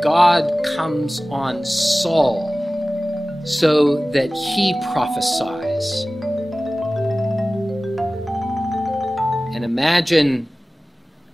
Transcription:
0.00 A3 D5
0.10 D5
0.15 B3 D5
0.25 D5
0.29 A3 D5
0.39 D5
0.43 A4 D5
0.53 D5
0.59 C4 C5
0.73 A4
0.88 B2 B4
1.03 A3
1.18 F#3 A4
1.34 G#3
1.49 A3 C#5
1.63 F#3
1.78 A3 D5
1.84 D5
1.91 F#3 D5
2.00 D5
2.07 A3 D5
2.13 D5
2.20 F#3 D5
2.27 D5
2.34 A3 D5
2.41 D5
2.48 D5
2.53 B3 D5
2.60 D5
2.67 A3 D5
2.74 D5
2.81 F#3 D5
2.88 D5
2.95 A3 D5
3.03 D5
3.09 D5
3.13 F#3 D5
3.29 D3
3.43 B4
3.58 B3
3.72 C4
3.87 B3 D5
4.02 B4
4.15 E4
4.31 B4 G5
4.45 A3 F#5
4.53 F#5
4.60 B4 F#5
4.66 F#5
4.73 B3 F#5
4.80 F#5
4.85 F#5
4.90 C4 F#5
4.99 F#5
5.04 B3 F#5
5.13 F#5
5.17 B4 F#5
5.26 F#5
5.32 E4 E5
5.48 B4
5.63 G2 D5
5.78 A4
5.92 A3 C5
6.07 B3
6.22 A3 D5
6.38 A4
6.52 C4 E5
6.59 E5
6.65 A4 E5
6.72 E5
6.78 E5
6.82 A2 E5
6.92 E5
6.96 G4 E5
7.05 E5
7.10 G3 E5
7.18 E5
7.24 A3 E5
7.31 E5
7.38 G3 E5
7.54 G4
7.69 C5
7.84 G4
7.98 F2 F5
8.13 A4
8.27 A3 G5
8.35 G5
8.42 B3 G5
8.50 G5
8.57 A3 G5
8.64 G5
8.72 A4 G5
8.78 G5
8.86 C5 G5
8.93 G5
9.01 A4 G5
9.08 G5
9.17 C3 A5
9.32 A4
9.46 A3
9.62 B3

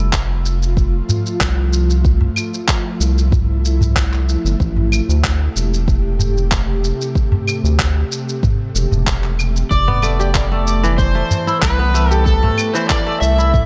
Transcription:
Already playing: F1 F3 A3 E4 F4
0.13 kick, clap, shaker
0.46 shaker
0.63 shaker
0.77 kick, shaker
1.09 udu, shaker
1.26 shaker
1.41 C2, kick, clap, shaker
1.73 shaker
1.90 shaker
2.04 E4, kick, shaker
2.21 udu
2.36 claves, shaker
2.54 shaker
2.68 kick, clap, shaker
3.00 C2, shaker
3.18 shaker
3.32 kick, udu, shaker
3.65 shaker
3.81 udu, shaker
3.96 kick, clap, shaker
4.13 clap
4.29 shaker
4.45 G1, shaker
4.60 A1 C3 G4, kick, shaker
4.77 udu
4.92 claves, shaker
5.09 D2, shaker
5.24 kick, clap, shaker
5.56 E1, shaker
5.74 shaker
5.88 kick, shaker
6.19 udu, shaker
6.37 shaker
6.52 kick, clap, shaker
6.84 shaker
7.01 shaker
7.15 kick, shaker
7.32 udu
7.48 claves, shaker
7.64 D2, shaker
7.79 kick, clap, shaker
8.12 shaker
8.29 shaker
8.43 kick, udu, shaker
8.75 E1, shaker
8.91 E1, udu, shaker
9.07 kick, clap, shaker
9.24 clap
9.39 claves, shaker
9.56 shaker
9.71 F1 E3 D5, kick, shaker
9.88 B3, udu
10.02 A3, claves, shaker
10.19 G4, shaker
10.35 kick, clap, shaker
10.52 A3
10.67 shaker
10.83 E3, shaker
10.98 C5, kick, shaker
11.15 A3
11.31 udu, shaker
11.47 E4, shaker
11.62 C2 B4, kick, clap, shaker
11.79 B3
11.94 A3, shaker
12.11 G4 A4, shaker
12.25 A4, kick, shaker
12.43 A3, udu
12.58 claves, shaker
12.73 E3 C5, shaker
12.89 D5, kick, clap, shaker
13.07 A3
13.20 C2 E5, shaker
13.38 E4, shaker
13.54 kick, udu, shaker

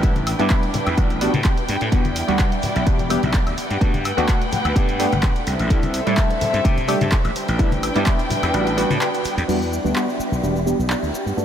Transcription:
Already playing: D4 B4 G5
0.02 G3 B3 D4 E4, kick, closed hi-hat, shaker
0.16 closed hi-hat, high conga, shaker
0.27 open hi-hat, high woodblock, shaker
0.39 G2 G3 B3 D4 E4, closed hi-hat, shaker
0.50 G3 B3 D4 E4, kick, clap, closed hi-hat, shaker
0.63 closed hi-hat
0.74 muted slap bass stroke, open hi-hat, high conga, low conga, shaker
0.86 E2, closed hi-hat, high woodblock, shaker
0.97 A1 G3 B3 D4 F#4, kick, closed hi-hat, shaker
1.10 closed hi-hat, shaker
1.21 G3 B3 D4 F#4, open hi-hat, shaker
1.34 A2, closed hi-hat, high conga, shaker
1.44 kick, clap, closed hi-hat, shaker
1.57 closed hi-hat, shaker
1.68 G2, open hi-hat, shaker
1.81 A2, closed hi-hat, shaker
1.91 G3 B3 D4 E4 F#4 D5, kick, closed hi-hat, shaker
2.05 closed hi-hat, high conga, shaker
2.16 open hi-hat, shaker
2.28 D2 G3 B3 D4 F#4, closed hi-hat, shaker
2.39 G3 B3 D4 F#4, kick, clap, closed hi-hat
2.52 closed hi-hat
2.62 muted slap bass stroke, open hi-hat, high conga, low conga, shaker
2.75 B1, closed hi-hat, shaker
2.86 E1 G3 B3 D4 G4, kick, closed hi-hat, shaker
2.99 closed hi-hat, low conga, shaker
3.10 G3 B3 D4 G4, open hi-hat, high woodblock, shaker
3.23 B1, closed hi-hat, high conga, shaker
3.34 kick, clap, closed hi-hat, shaker
3.47 D2, closed hi-hat, high woodblock, shaker
3.58 B4 F#5 G5, muted slap bass stroke, open hi-hat, shaker
3.70 G2, closed hi-hat, shaker
3.81 G2 A3 B3 D4 F#4, kick, closed hi-hat, shaker
3.94 closed hi-hat, high conga, shaker
4.05 open hi-hat, high woodblock, shaker
4.17 D2 A3 B3 D4 F#4, closed hi-hat, shaker
4.28 A3 B3 D4 F#4, kick, clap, closed hi-hat, shaker
4.42 closed hi-hat
4.52 muted slap bass stroke, open hi-hat, high conga, low conga, shaker
4.64 D2, closed hi-hat, high woodblock, shaker
4.75 G2 A3 B3 D4 G4, kick, closed hi-hat, shaker
4.88 closed hi-hat, shaker
4.99 A3 B3 D4 G4, open hi-hat, shaker
5.12 G1, closed hi-hat, high conga, shaker
5.23 kick, clap, closed hi-hat, shaker
5.35 closed hi-hat, shaker
5.47 C2 C4 A4 E5, open hi-hat, shaker
5.59 A1, closed hi-hat, shaker
5.70 C2 G3 A3 D4 E4, kick, closed hi-hat, shaker
5.82 closed hi-hat, high conga, shaker
5.94 open hi-hat, shaker
6.06 A2 G3 A3 D4 E4, closed hi-hat, shaker
6.17 G3 A3 D4 E4, kick, clap, closed hi-hat, shaker
6.30 closed hi-hat
6.41 muted slap bass stroke, open hi-hat, high conga, low conga, shaker
6.53 G2, closed hi-hat, shaker
6.64 C3 G3 A3 D4 G4, kick, closed hi-hat, shaker
6.76 closed hi-hat, low conga, shaker
6.88 G3 A3 D4 G4, open hi-hat, high woodblock, shaker
7.01 G2, closed hi-hat, high conga, shaker
7.12 kick, clap, closed hi-hat, shaker
7.24 A1, closed hi-hat, high woodblock, shaker
7.35 D4 B4 G5, muted slap bass stroke, open hi-hat, shaker
7.48 A1, closed hi-hat, shaker
7.59 G3 B3 D4 E4, kick, closed hi-hat, shaker
7.72 closed hi-hat, high conga, shaker
7.83 open hi-hat, high woodblock, shaker
7.95 G2 G3 B3 D4 E4, clap, closed hi-hat, shaker
8.06 G3 B3 D4 E4, kick, clap, closed hi-hat, shaker
8.19 closed hi-hat, shaker
8.30 muted slap bass stroke, open hi-hat, high conga, low conga, shaker
8.43 E2, closed hi-hat, high woodblock, shaker
8.53 A1 G3 B3 D4 F#4, closed hi-hat, shaker
8.67 closed hi-hat, shaker
8.77 G3 B3 D4 F#4, open hi-hat, shaker
8.90 A2, closed hi-hat, high conga, shaker
9.01 clap, closed hi-hat, shaker
9.14 closed hi-hat, shaker
9.24 muted slap bass stroke, open hi-hat, shaker
9.37 E2, closed hi-hat, shaker
9.48 E2 G3 B3 D4 E4 F#4 D5 G5, crash, shaker
9.62 shaker
9.73 shaker
9.84 D2 G3 B3 D4 F#4, shaker
9.95 G3 B3 D4 F#4, clap, shaker
10.09 shaker
10.19 muted slap bass stroke, shaker
10.31 B1, shaker
10.43 E1 G3 B3 D4 G4, shaker
10.56 shaker
10.66 G3 B3 D4 G4, shaker
10.79 B1, shaker
10.90 clap, shaker
11.03 D2, shaker
11.14 B4 F#5 G5, shaker
11.26 G2, shaker
11.37 G2 A3 B3 D4 F#4, shaker

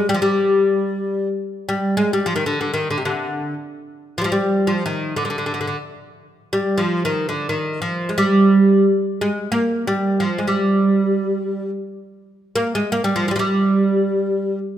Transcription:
0.09 G3
0.14 F3
0.22 G3
1.69 G3
1.97 G#3
2.13 G3
2.26 F3
2.36 D#3
2.46 D3
2.61 D3
2.74 D#3
2.91 D3
2.98 C3
3.05 D3
4.18 F3 G3
4.24 F3
4.32 G3
4.67 F3
4.86 D#3
5.16 D3
5.25 D3
5.30 D3
5.38 D3
5.46 D3
5.54 D3
5.61 D3
5.67 D3
6.53 G3
6.78 F3
7.05 D#3
7.29 D3
7.49 D#3
7.82 F3
8.09 G#3
8.18 G3
9.21 G#3
9.52 A#3
9.87 G3
10.20 F3
10.38 G#3
10.47 G3
12.56 A#3
12.75 G#3
12.92 A#3
13.04 G3
13.16 F3
13.28 F3 G3
13.36 F3 G3

